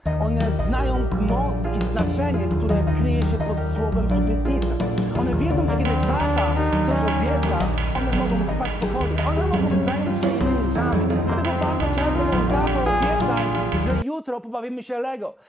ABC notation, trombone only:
X:1
M:4/4
L:1/8
Q:1/4=171
K:Eb
V:1 name="Trombone"
z8 | z8 | z8 | z8 |
B, C2 D2 E2 _D- | _D B,2 z4 z | z8 | z8 |
B, C2 D E F2 G- | G A2 F4 z |]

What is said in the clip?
One znają moc i znaczenie, które kryje się pod słowem obietnica. One wiedzą, że kiedy tata coś obieca, one mogą spać spokojnie. One mogą zająć się innymi rzeczami. Dlatego bardzo często mówią, tato obiecaj, że jutro pobawimy się Lego.